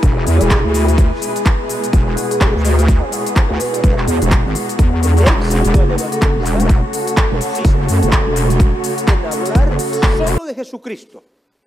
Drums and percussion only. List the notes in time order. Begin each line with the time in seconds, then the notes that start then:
0.03 kick, closed hi-hat, shaker
0.27 open hi-hat, shaker
0.41 closed hi-hat, shaker
0.50 kick, clap, closed hi-hat, shaker
0.74 open hi-hat, shaker
0.88 closed hi-hat, shaker
0.98 kick, closed hi-hat, shaker
1.22 open hi-hat, shaker
1.36 closed hi-hat, shaker
1.46 kick, clap, closed hi-hat, shaker
1.69 open hi-hat, shaker
1.84 closed hi-hat, shaker
1.93 kick, closed hi-hat, shaker
2.17 open hi-hat, shaker
2.31 closed hi-hat, shaker
2.41 kick, clap, closed hi-hat, shaker
2.65 open hi-hat, shaker
2.79 closed hi-hat, shaker
2.88 kick, closed hi-hat, shaker
3.12 open hi-hat, shaker
3.26 closed hi-hat, shaker
3.36 kick, clap, closed hi-hat, shaker
3.60 open hi-hat, shaker
3.74 closed hi-hat, shaker
3.84 kick, closed hi-hat, shaker
3.98 clap
4.08 open hi-hat, shaker
4.22 closed hi-hat, shaker
4.31 kick, clap, closed hi-hat, shaker
4.55 open hi-hat, shaker
4.69 closed hi-hat, shaker
4.79 kick, closed hi-hat, shaker
5.03 open hi-hat, shaker
5.17 open hi-hat, shaker
5.27 kick, clap, closed hi-hat, shaker
5.50 open hi-hat, shaker
5.65 closed hi-hat, shaker
5.74 kick, closed hi-hat, shaker
5.98 open hi-hat, shaker
6.12 closed hi-hat, shaker
6.22 kick, clap, closed hi-hat, shaker
6.46 open hi-hat, shaker
6.60 closed hi-hat, shaker
6.69 kick, closed hi-hat, shaker
6.93 open hi-hat, shaker
7.07 closed hi-hat, shaker
7.17 kick, clap, closed hi-hat, shaker
7.41 open hi-hat, shaker
7.55 closed hi-hat, shaker
7.65 kick, closed hi-hat, shaker
7.88 open hi-hat, shaker
8.03 closed hi-hat, shaker
8.12 kick, clap, closed hi-hat, shaker
8.36 open hi-hat, shaker
8.50 closed hi-hat, shaker
8.60 kick, closed hi-hat, shaker
8.84 open hi-hat, shaker
8.98 closed hi-hat, shaker
9.07 kick, clap, closed hi-hat, shaker
9.31 open hi-hat, shaker
9.46 closed hi-hat, shaker
9.55 kick, closed hi-hat, shaker
9.79 open hi-hat, shaker
9.93 closed hi-hat, shaker
10.03 kick, clap, closed hi-hat, shaker
10.27 open hi-hat, shaker